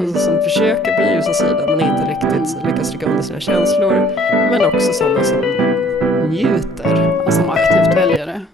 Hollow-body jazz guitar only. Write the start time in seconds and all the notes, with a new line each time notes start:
0.14 G3 B3 D4 A4
0.56 G3 B3 D4 A4
0.97 G3 B3 D4 A4
1.39 G3 B3 D4 A4
1.81 C3 G3 B3 E4 G4
2.22 C3 G3 B3 E4 G4
2.64 C3 G3 B3 E4 G4
3.05 C3 G3 B3 E4 G4
3.47 G3 B3 D4 A4
3.90 G3 B3 D4 A4
4.32 G3 B3 D4 A4
4.73 G3 B3 D4 A4
5.17 C3 G3 B3 E4 G4
5.59 C3 G3 B3 E4 G4
6.01 C3 G3 B3 E4 G4
6.43 C3 G3 B3 E4 G4
6.85 A2 E3 G3 C#4 E4 A4
7.27 A2 E3 G3 C#4 E4 A4
7.69 A2 E3 G3 C#4 E4 A4
8.13 A2 E3